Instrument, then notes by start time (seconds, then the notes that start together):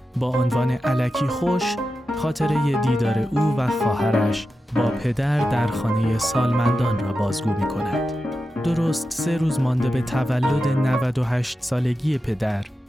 upright piano
0.34 C4 C5 C6
0.52 A#3 A#4 A#5
0.84 D#4 D#5 D#6
1.14 C#4 C#5 C#6
1.28 C4 C5 C6
1.46 A#3 A#4 A#5
1.61 G#3 G#4 G#5
1.77 C4 C5 C6
2.08 A#3 A#4 A#5
2.41 G#3 G#4 G#5
2.55 A#3 A#4 A#5
2.74 G#3 G#4 G#5
2.87 A#3 A#4 A#5
3.04 G3 G4 G5
3.36 G#3 G#4 G#5
3.68 A#3 A#4 A#5
3.80 G#3 G#4 G#5
3.99 G3 G4 G5
4.13 G#2 G3 C#4 D#4
4.75 G#2 G3 C#4 D#4
5.39 G#2 G#4 G#5
5.57 A#4 A#5
5.71 G#3 C4 D#4
5.89 C5 C6
6.03 D#2
6.21 C#5 C#6
6.35 G#3 C4 D#4 D#5 D#6
6.53 C5 C6
6.65 A#2 C#5 C#6
6.84 C5 C6
6.97 G3 C#4 D#4
7.15 A#4 A#5
7.30 D#3
7.47 G#4 G#5
7.61 G3 C#4 D#4 A#4 A#5
7.80 G#4 G#5
7.92 D#3 G4 D#5 G5
8.24 A#3 C#4 D#4
8.56 A#2
8.87 A#3 C#4 D#4
9.18 D#3
9.49 A#3 C#4 D#4
9.80 A#2
10.12 A#3 C#4 D#4
10.43 G#2 A#4 A#5
10.61 C5 C6
10.76 G#3 C4 D#4
10.93 C#5 C#6